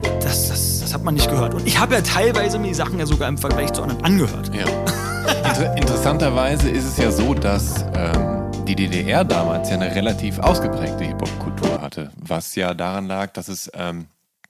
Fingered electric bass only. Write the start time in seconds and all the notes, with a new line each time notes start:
0.03 F1
0.80 A1
1.19 A#1
3.12 F#1
3.50 G1
5.43 B1
5.82 C2
6.97 D2
7.75 F#1
8.14 G1
10.07 F#1
10.46 G1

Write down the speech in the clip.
Das, das, das hat man nicht gehört. Und ich habe ja teilweise mir die Sachen ja sogar im Vergleich zu anderen angehört. Ja. Inter interessanterweise ist es ja so, dass ähm, die DDR damals ja eine relativ ausgeprägte Hip-Hop-Kultur hatte, was ja daran lag, dass es ähm,